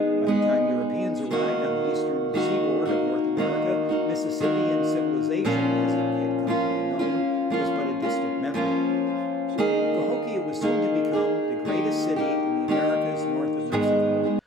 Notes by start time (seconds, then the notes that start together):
Already playing: D#3 G#3 B3 D#4 G#4
0.27 G#3 B3 D#4 G#4
1.31 D#3 A#3 D#4 F#4
2.34 D#3 A#3 D#4 F#4
2.86 A#3 D#4 F#4
3.37 D#3 A#3 D#4 F#4
3.89 A#3 D#4 F#4
4.40 D#3 A#3 D#4 F#4
5.45 A#2 F3 A#3 C#4 F4
6.47 F3 A#3 C#4 F4
6.99 A#3 C#4 F4
7.50 F3 A#3 C#4 F4
8.02 A#3 C#4 F4
8.54 F3 A#3 C#4 F4
9.58 D#3 A#3 D#4 G#4
10.61 D#3 A#3 D#4 G#4
11.13 A#3 D#4 G#4
11.65 D#3 A#3 D#4 G4
12.16 A#3 D#4 G4
12.68 D#3 A#3 D#4 G4
13.72 G#2 D#3 G#3 B3 D#4 G#4
14.23 G#3 B3 D#4 G#4